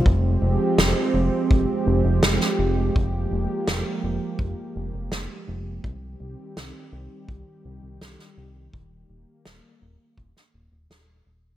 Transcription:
<<
  \new Staff \with { instrumentName = "Analog synth pad" } { \time 4/4 \key f \minor \tempo 4 = 83 << { <f aes g'>1~ | <f aes g'>1 | <ees g g'>1~ | <ees g g'>1 | } \\ { c'1 | bes1 | c'1 | bes1 | } >> }
  \new Staff \with { instrumentName = "Analog synth bass" } { \clef bass \time 4/4 \key f \minor f,,8 f,,16 r16 f,,16 r16 f,,16 r16 f,,16 r16 f,,16 f,,16 f,,16 r16 f,,8 | f,,8 f,,16 r16 f,,16 r16 f,,16 r16 f,,16 r16 f,,16 f,,16 f,,16 r16 f,,8 | c,8 c,16 r16 c,16 r16 c,16 r16 c,16 r16 c,16 c,16 c,16 r16 c,8 | ees,,8 ees,,16 r16 ees,,16 r16 ees,,16 r16 ees,,16 r16 ees,,16 ees,,16 ees,,8 ees,,8 | }
  \new DrumStaff \with { instrumentName = "Drums" } \drummode { \time 4/4 bd4 sn4 bd4 sn16 sn8. | bd4 sn4 bd4 sn4 | bd4 sn4 bd4 sn16 sn8. | bd4 sn4 bd16 sn8. sn4 | }
>>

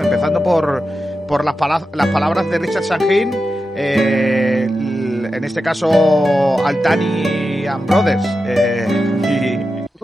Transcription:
\new Staff \with { instrumentName = "Nylon-string guitar" } { \time 6/8 \key d \major \tempo 4. = 61 << { d''2. | cis''8 b'8 a'8 g'8 b'4 | cis''2. | d''8 cis''8 b'8 a'8 cis''4 |
fis''8 e''8 d''8 cis''8 e''4 | } \\ { <fis, a d'>2. | <g, b e'>2. | <a, a e'>2. | <b, fis b>4. <a, fis cis'>4. |
<g, g b>4. <a, g cis'>4. | } >> }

